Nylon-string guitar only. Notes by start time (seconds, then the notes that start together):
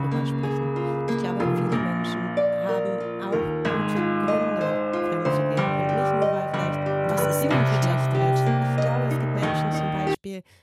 Already playing: C#3
0.11 A#3
0.43 G#4
0.76 F4
1.08 A#3
1.40 F4
1.72 A#3
2.04 F4
2.37 D5
2.69 A#4
3.00 F4
3.32 A#4
3.65 G#3
3.96 F4
4.28 D#5
4.61 C5
4.93 F4
5.25 C5
5.57 G3
5.89 G4
6.22 D#5
6.54 G3
6.86 G4
7.18 B4
7.51 C3
7.82 D#4
8.15 G4
8.46 A#3
8.78 D#5
9.11 D#4
9.43 D#3
9.74 D#4
10.07 G4